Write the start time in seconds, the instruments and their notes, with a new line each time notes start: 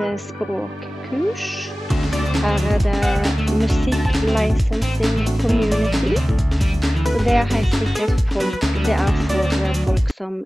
Already playing: tonewheel organ A2 E3 A4, riser
0.11 tonewheel organ G2 D3 B3 G4 D5
1.90 picked electric bass D2, overdriven electric guitar D3, tine electric piano A3 C4 D4 F#4, kick, closed hi-hat, crash, downlifter, shaker
2.03 snare, shaker
2.12 overdriven electric guitar D3, tine electric piano A3 C4 D4 F#4, digital synth lead D5, closed hi-hat, open hi-hat, shaker
2.26 overdriven electric guitar C4, shaker
2.35 snare, clap, closed hi-hat, shaker
2.48 overdriven electric guitar C4, shaker
2.58 overdriven electric guitar F#3, closed hi-hat, open hi-hat, shaker
2.70 tine electric piano A3 C4 D4 F#4, kick, shaker
2.80 kick, closed hi-hat, shaker
2.93 snare, shaker
3.02 overdriven electric guitar C4, digital synth lead F#5, kick, closed hi-hat, open hi-hat, shaker
3.15 picked electric bass D2, shaker
3.25 snare, clap, closed hi-hat, shaker
3.38 overdriven electric guitar A3, shaker
3.47 tine electric piano A3 C4 D4 F#4, closed hi-hat, open hi-hat, shaker
3.60 snare, shaker
3.70 overdriven electric guitar D3, tine electric piano A3 C4 D4 F#4, kick, closed hi-hat, shaker
3.83 shaker
3.92 overdriven electric guitar D3, tine electric piano A3 C4 D4 F#4, digital synth lead A5, snare, closed hi-hat, open hi-hat, shaker
4.05 overdriven electric guitar C4, digital synth lead A5, kick, shaker
4.15 snare, clap, closed hi-hat, shaker
4.27 overdriven electric guitar C4, snare, shaker
4.37 overdriven electric guitar F#3, closed hi-hat, open hi-hat, shaker
4.50 tine electric piano A3 C4 D4 F#4, kick, shaker
4.60 kick, closed hi-hat, shaker
4.72 snare, shaker
4.82 picked electric bass A1, overdriven electric guitar C4, open hi-hat, shaker
4.95 shaker
5.04 snare, clap, closed hi-hat, shaker
5.17 overdriven electric guitar A3, shaker
5.27 tine electric piano A3 C4 D4 F#4, closed hi-hat, open hi-hat, shaker
5.39 snare, shaker
5.49 picked electric bass A1, overdriven electric guitar A2, tine electric piano A3 C4 E4 A4, kick, closed hi-hat, shaker
5.62 snare, shaker
5.71 overdriven electric guitar A2, tine electric piano A3 C4 E4 A4, digital synth lead D5, closed hi-hat, open hi-hat, shaker
5.85 overdriven electric guitar G3, shaker
5.94 snare, clap, closed hi-hat, shaker
6.06 overdriven electric guitar G3, shaker
6.16 picked electric bass D2, overdriven electric guitar C3, closed hi-hat, open hi-hat, shaker
6.28 tine electric piano A3 C4 E4 A4, kick, shaker
6.39 kick, closed hi-hat, shaker
6.51 snare, shaker
6.60 overdriven electric guitar G3, kick, closed hi-hat, open hi-hat, shaker
6.74 shaker
6.83 snare, clap, closed hi-hat, shaker
6.96 overdriven electric guitar E3, shaker
7.05 tine electric piano A3 C4 E4 A4, digital synth lead B4, closed hi-hat, open hi-hat, shaker
7.18 picked electric bass G1, snare, shaker
7.28 overdriven electric guitar G3, tine electric piano B3 D4 G4 B4, kick, closed hi-hat, shaker
7.41 shaker
7.50 overdriven electric guitar G3, tine electric piano B3 D4 G4 B4, snare, closed hi-hat, open hi-hat, shaker
7.63 overdriven electric guitar F#4, kick, shaker
7.73 snare, clap, closed hi-hat, shaker
7.86 overdriven electric guitar F#4, snare, shaker
7.95 overdriven electric guitar B3, digital synth lead A4, closed hi-hat, open hi-hat, shaker
8.08 tine electric piano B3 D4 G4 B4, kick, shaker
8.18 kick, closed hi-hat, shaker
8.31 snare, shaker
8.40 overdriven electric guitar F#3, tine electric piano B3 D4 G4 B4, digital synth lead B4, open hi-hat, shaker
8.53 digital synth lead B4, muted picked electric bass stroke, shaker
8.62 picked electric bass D2, snare, clap, closed hi-hat, shaker
8.75 overdriven electric guitar G3, shaker
8.84 tine electric piano B3 D4 G4 B4, closed hi-hat, open hi-hat, shaker
8.98 snare, shaker
9.07 picked electric bass D2, overdriven electric guitar D3, tine electric piano A3 C4 D4 F#4, kick, closed hi-hat, shaker
9.20 snare, shaker
9.29 overdriven electric guitar D3, tine electric piano A3 C4 D4 F#4, digital synth lead D5, closed hi-hat, open hi-hat, shaker
9.42 overdriven electric guitar C4, shaker
9.52 snare, clap, closed hi-hat, shaker
9.65 overdriven electric guitar C4, shaker
9.74 overdriven electric guitar F#3, closed hi-hat, open hi-hat, shaker
9.87 tine electric piano A3 C4 D4 F#4, kick, shaker
9.97 kick, closed hi-hat, shaker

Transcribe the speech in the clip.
eh, språkkurs. Her er det musikk licensing community. Så det er helt sikkert folk Det er for eh, folk som